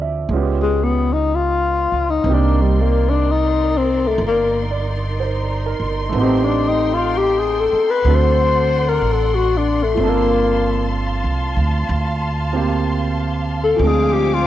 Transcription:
0.00 0.25 D2 medium
0.00 0.28 F3 medium
0.00 0.29 C4 medium
0.00 0.30 D4 medium
0.00 0.32 E4 medium
0.00 0.33 A4 medium
0.00 0.32 C5 soft
0.00 0.16 D5 soft
0.00 0.50 E5 medium
0.29 1.88 C#2 medium
0.29 2.25 G#3 medium
0.29 2.26 B3 soft
0.29 2.26 C#4 soft
0.34 2.27 F4 soft
0.34 2.28 G4 medium
0.63 0.85 G#3 medium
0.84 1.15 B3 medium
1.13 1.37 D#4 medium
1.35 2.12 F4 medium
1.92 2.22 C#2 medium
2.10 2.36 D#4 medium
2.24 4.15 C2 medium
2.24 6.13 A#3 medium
2.24 6.13 C4 soft
2.24 8.02 D#4 medium
2.24 6.09 A#4 medium
2.24 6.10 D5 medium
2.24 13.77 C6 medium
2.29 6.14 D#4 soft
2.29 6.15 G4 medium
2.34 2.63 D4 medium
2.62 2.83 G3 medium
2.82 3.11 A#3 medium
3.09 3.33 D4 medium
3.31 3.79 D#4 medium
3.78 4.09 C4 medium
4.07 4.21 A3 medium
4.18 5.75 G1 medium
4.27 4.63 A#3 medium
4.71 5.38 D5 soft
5.20 5.94 C5 soft
5.66 6.34 A#4 soft
5.80 6.10 G1 medium
6.09 7.70 A1 medium
6.09 8.04 A3 medium
6.09 8.06 B3 medium
6.09 9.94 A4 medium
6.09 8.03 G5 medium
6.15 8.05 C4 soft
6.15 8.09 D#4 medium
6.20 6.45 C4 medium
6.20 8.10 G4 medium
6.44 6.70 D4 medium
6.68 6.96 D#4 medium
6.94 7.19 F4 medium
7.18 7.41 G4 medium
7.39 7.62 G#4 medium
7.61 7.92 A4 loud
7.73 muted upright bass stroke soft
7.91 8.16 B4 medium
8.02 8.98 D2 medium
8.02 9.98 F#3 medium
8.02 9.95 D5 medium
8.02 9.94 F#5 medium
8.07 9.99 A3 soft
8.07 9.98 C4 soft
8.07 10.00 D4 soft
8.07 10.00 A4 medium
8.15 8.91 C5 loud
8.89 9.14 A#4 medium
9.02 9.94 A1 medium
9.12 9.36 A4 medium
9.35 9.59 F#4 medium
9.57 9.85 D4 medium
9.84 10.11 A3 medium
9.95 11.21 G1 medium
9.95 13.75 F3 medium
9.95 12.51 A#3 medium
9.95 14.46 F5 medium
9.95 13.75 A5 medium
10.00 12.52 C4 medium
10.00 13.83 D4 medium
10.05 13.84 A4 medium
10.10 10.99 A#3 medium
11.24 11.54 C2 medium
11.56 11.86 D2 medium
11.89 13.77 D2 medium
12.53 13.81 A#3 soft
12.53 13.81 C4 soft
12.53 13.82 G4 medium
13.64 13.88 A4 medium
13.76 14.46 D2 medium
13.76 14.46 F3 medium
13.76 14.46 G#3 medium
13.81 14.46 C4 soft
13.81 14.46 D4 soft
13.81 14.46 C5 medium
13.81 14.46 G#5 medium
13.81 14.46 D6 medium
13.86 14.46 F4 medium
13.86 14.14 G#4 medium
14.13 14.36 G4 medium
14.34 14.46 F4 medium

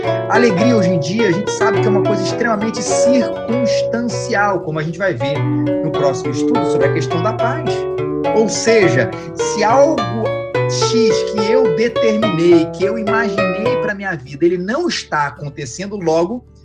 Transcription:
0.03 0.55 A#2 medium
0.03 0.57 F#3 medium
0.03 0.34 E4 medium
0.35 0.49 G4 medium
0.49 0.60 B4 medium
0.56 1.69 A#2 medium
0.56 1.70 F#3 medium
0.56 1.71 E4 soft
0.56 1.15 C#5 medium
1.19 1.32 A#4 loud
1.33 1.47 B4 medium
1.47 1.60 A#4 medium
1.61 1.75 G4 medium
1.73 2.30 B2 medium
1.73 2.31 F#3 soft
1.73 2.31 D4 medium
1.73 2.03 F#4 medium
2.05 2.60 E4 medium
2.28 2.86 E2 medium
2.28 2.88 G3 soft
2.28 2.75 B3 soft
2.61 2.76 D4 medium
2.76 2.91 B3 medium
2.86 3.48 F#2 medium
2.86 3.48 F#3 soft
2.86 3.49 A#3 soft
2.91 3.06 C#4 medium
3.06 3.21 D4 medium
3.21 3.36 E4 medium
3.36 3.52 D4 medium
3.48 4.08 B2 medium
3.48 4.10 F#3 soft
3.48 4.11 B3 soft
3.48 4.11 C#4 medium
4.09 5.30 B2 soft
4.09 5.31 F#3 soft
4.13 5.02 B3 soft
5.20 5.35 C#4 medium
5.35 5.64 B2 medium
5.35 5.93 D4 medium
5.66 5.95 F#3 medium
5.94 6.24 E3 medium
5.94 6.51 F#4 medium
6.24 6.53 D3 medium
6.55 6.82 C#3 medium
6.55 6.80 A4 medium
6.81 7.10 B2 medium
6.81 7.10 G4 medium
7.10 7.39 A#2 medium
7.10 7.38 F#4 medium
7.39 7.68 B2 medium
7.39 7.66 E4 medium
7.66 7.96 C#3 medium
7.66 8.23 F#4 medium
7.98 8.25 D3 medium
8.24 8.53 E3 medium
8.24 8.67 C#4 medium
8.55 8.82 F#3 medium
8.67 8.81 E4 medium
8.82 9.11 F#3 medium
8.82 10.52 E4 soft
8.82 9.38 F#4 medium
9.12 9.40 E3 medium
9.39 9.68 D3 medium
9.39 9.96 A#4 medium
9.70 9.97 C#3 medium
9.98 10.40 A#2 medium
9.98 10.25 D5 loud
10.25 10.54 C#5 medium
10.54 10.96 B2 medium
10.54 10.82 B4 loud
10.81 11.10 A4 medium
11.10 11.92 F#3 medium
11.10 11.38 B4 medium
11.38 11.66 A4 medium
11.65 11.94 B4 medium
11.96 12.22 C#5 loud
12.22 12.51 D#3 medium
12.22 13.05 D#5 loud
12.52 12.79 E3 medium
12.82 13.07 F#3 medium
13.07 13.35 G3 medium
13.07 13.35 E5 loud
13.38 13.65 F#3 medium
13.38 13.65 D#5 loud
13.66 13.89 D#3 medium
13.66 13.89 B4 loud

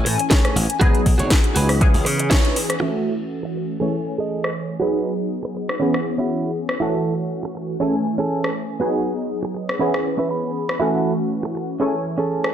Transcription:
0.00 0.76 E3 medium
0.00 0.76 A3 medium
0.00 0.77 C#4 medium
0.00 0.77 G#5 medium
0.05 0.16 A2 medium
0.05 muted clean electric guitar stroke loud
0.05 open hi-hat loud
0.18 muted clean electric guitar stroke soft
0.18 closed hi-hat medium
0.30 0.56 G#4 medium
0.30 0.56 A4 medium
0.30 0.57 C#5 medium
0.30 kick loud
0.30 snare loud
0.30 closed hi-hat medium
0.45 cross-stick medium
0.45 closed hi-hat soft
0.56 0.66 A1 medium
0.56 open hi-hat loud
0.70 closed hi-hat medium
0.80 0.91 G#1 loud
0.80 1.76 F#3 medium
0.80 1.77 B3 medium
0.80 1.77 D#4 medium
0.80 1.00 F#4 loud
0.80 1.00 G#4 loud
0.80 1.77 G#4 medium
0.80 1.01 B4 loud
0.80 kick loud
0.80 closed hi-hat medium
0.95 closed hi-hat soft
1.06 1.16 B1 loud
1.06 kick medium
1.06 open hi-hat loud
1.18 1.28 G#1 medium
1.18 1.30 F#4 medium
1.18 1.31 G#4 medium
1.18 1.31 C#5 medium
1.18 closed hi-hat medium
1.30 kick loud
1.30 snare loud
1.30 closed hi-hat medium
1.43 muted clean electric guitar stroke soft
1.43 closed hi-hat soft
1.55 1.88 C#2 medium
1.55 1.69 F#4 medium
1.55 1.69 G#4 medium
1.55 1.70 B4 loud
1.55 open hi-hat loud
1.69 cross-stick medium
1.69 open hi-hat medium
1.80 2.76 E3 medium
1.80 2.77 B3 medium
1.80 2.77 C#4 medium
1.80 2.77 G#4 medium
1.80 muted clean electric guitar stroke soft
1.80 kick loud
1.80 closed hi-hat medium
1.94 2.03 C#2 medium
1.94 open hi-hat medium
2.05 2.38 C#3 medium
2.05 muted clean electric guitar stroke loud
2.05 open hi-hat loud
2.18 muted clean electric guitar stroke soft
2.18 closed hi-hat medium
2.30 2.56 E4 medium
2.30 2.56 B4 medium
2.30 2.57 C#5 medium
2.30 kick loud
2.30 snare loud
2.30 closed hi-hat medium
2.45 closed hi-hat soft
2.56 open hi-hat loud
2.70 cross-stick medium
2.70 closed hi-hat medium
2.80 3.76 E3 medium
2.80 3.76 A3 medium
2.80 3.77 C#4 medium
2.80 3.12 F#4 medium
2.80 3.77 F#4 medium
2.80 3.13 A4 medium
2.80 3.13 E5 loud
2.80 crash medium
3.43 muted clean electric guitar stroke medium
3.55 muted clean electric guitar stroke soft
3.80 4.76 E3 medium
3.80 4.76 A3 medium
3.80 4.77 C#4 medium
3.80 3.94 G#4 medium
3.80 3.94 A4 medium
3.80 3.95 C#5 medium
3.80 4.77 G#5 medium
4.05 muted clean electric guitar stroke soft
4.18 4.50 G#4 medium
4.18 4.50 A4 medium
4.18 4.51 D#5 medium
4.44 cross-stick medium
4.80 5.76 F#3 medium
4.80 5.76 B3 medium
4.80 5.77 D#4 medium
4.80 5.12 F#4 loud
4.80 5.13 G#4 medium
4.80 5.77 G#4 medium
4.80 5.13 B4 loud
5.43 muted clean electric guitar stroke medium
5.55 muted clean electric guitar stroke soft
5.69 cross-stick medium
5.80 6.76 E3 medium
5.80 6.76 B3 medium
5.80 5.94 C#4 medium
5.80 6.77 C#4 medium
5.80 5.94 E4 medium
5.80 6.77 G#4 medium
5.80 5.95 B4 medium
5.94 cross-stick soft
6.05 muted clean electric guitar stroke soft
6.18 6.50 C#4 medium
6.18 6.50 E4 medium
6.18 6.51 F#4 medium
6.69 cross-stick medium
6.80 7.76 E3 medium
6.80 7.76 A3 medium
6.80 7.77 C#4 medium
6.80 7.12 E4 loud
6.80 7.13 F#4 medium
6.80 7.77 F#4 medium
6.80 7.13 A4 loud
7.43 muted clean electric guitar stroke medium
7.55 muted clean electric guitar stroke soft
7.80 8.76 E3 medium
7.80 8.76 A3 medium
7.80 7.94 C#4 medium
7.80 8.77 C#4 medium
7.80 7.94 G#4 medium
7.80 7.95 A4 medium
7.80 8.77 G#5 medium
8.05 muted clean electric guitar stroke soft
8.18 8.50 C#4 medium
8.18 8.50 G#4 medium
8.18 8.51 A4 medium
8.44 cross-stick medium
8.80 9.76 F#3 medium
8.80 9.12 B3 loud
8.80 9.76 B3 medium
8.80 9.77 D#4 medium
8.80 9.13 F#4 medium
8.80 9.13 G#4 loud
8.80 9.77 G#4 medium
9.43 muted clean electric guitar stroke medium
9.54 muted clean electric guitar stroke soft
9.69 cross-stick medium
9.79 10.76 E3 medium
9.79 10.76 B3 medium
9.79 9.94 C#4 medium
9.79 10.77 C#4 medium
9.79 9.94 E4 medium
9.79 10.77 G#4 medium
9.79 9.95 B4 medium
9.94 cross-stick medium
10.04 muted clean electric guitar stroke soft
10.18 10.50 C#4 medium
10.18 10.30 E4 medium
10.18 10.51 B4 medium
10.31 10.77 B5 medium
10.69 cross-stick medium
10.80 11.76 E3 medium
10.80 11.76 A3 medium
10.80 11.77 C#4 medium
10.80 11.12 E4 loud
10.80 11.12 F#4 medium
10.80 11.77 F#4 medium
10.80 11.13 A4 loud
11.43 muted clean electric guitar stroke medium
11.55 muted clean electric guitar stroke soft
11.80 12.53 E3 medium
11.80 12.53 A3 medium
11.80 11.94 C#4 medium
11.80 12.53 C#4 medium
11.80 11.94 G#4 medium
11.80 11.95 A4 medium
11.80 12.53 G#5 medium
12.05 muted clean electric guitar stroke soft
12.18 12.49 C#4 medium
12.18 12.50 G#4 medium
12.18 12.50 A4 medium
12.44 cross-stick medium

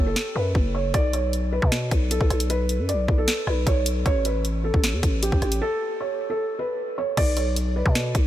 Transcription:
0.00 0.15 F#1 loud
0.07 0.34 A4 medium
0.16 snare loud
0.36 0.54 F#2 loud
0.36 0.72 B4 medium
0.55 0.92 F#1 loud
0.55 kick loud
0.75 0.92 C#5 medium
0.94 1.60 B1 loud
0.94 1.12 D5 loud
0.94 kick loud
0.94 closed hi-hat medium
1.13 1.31 C#5 medium
1.13 closed hi-hat medium
1.33 closed hi-hat medium
1.52 2.07 B4 medium
1.62 1.90 B2 loud
1.62 kick loud
1.72 snare loud
1.72 closed hi-hat medium
1.91 2.20 B1 loud
1.91 kick medium
1.91 closed hi-hat medium
2.11 2.48 A4 medium
2.11 closed hi-hat medium
2.21 2.30 B1 loud
2.21 kick medium
2.30 2.81 B1 loud
2.30 cross-stick medium
2.30 closed hi-hat medium
2.40 closed hi-hat medium
2.50 2.86 B4 medium
2.50 closed hi-hat medium
2.69 closed hi-hat medium
2.79 2.95 F#2 loud
2.89 3.16 D5 medium
2.89 closed hi-hat medium
2.94 3.08 B1 loud
3.08 3.27 B1 loud
3.08 kick loud
3.18 3.46 A4 medium
3.28 snare loud
3.28 closed hi-hat medium
3.47 3.66 B1 loud
3.47 3.65 B4 medium
3.47 cross-stick medium
3.67 4.04 B1 loud
3.67 3.85 C#5 medium
3.67 kick loud
3.67 closed hi-hat medium
3.86 closed hi-hat medium
4.06 4.71 A1 loud
4.06 4.23 C#5 loud
4.06 kick loud
4.06 closed hi-hat medium
4.25 4.43 B4 medium
4.25 closed hi-hat medium
4.45 closed hi-hat medium
4.64 5.19 A4 medium
4.74 4.95 A1 loud
4.74 kick loud
4.84 snare loud
4.84 closed hi-hat medium
4.93 5.03 E2 loud
5.03 5.31 A1 loud
5.03 kick loud
5.03 closed hi-hat medium
5.23 5.59 G4 medium
5.23 closed hi-hat medium
5.32 5.42 A1 loud
5.32 kick medium
5.42 5.61 A1 loud
5.42 cross-stick medium
5.42 closed hi-hat medium
5.52 closed hi-hat medium
5.61 5.98 A4 loud
6.01 6.28 C#5 medium
6.30 6.57 A4 medium
6.59 6.96 B4 medium
6.98 7.16 C#5 medium
7.17 7.83 B1 loud
7.17 7.35 D5 loud
7.17 kick loud
7.17 closed hi-hat medium
7.17 crash loud
7.37 7.55 C#5 medium
7.37 closed hi-hat medium
7.56 closed hi-hat medium
7.76 8.26 B4 medium
7.86 8.14 B2 loud
7.86 kick loud
7.95 snare loud
7.95 closed hi-hat medium
8.15 8.26 B1 loud
8.15 kick loud
8.15 closed hi-hat medium

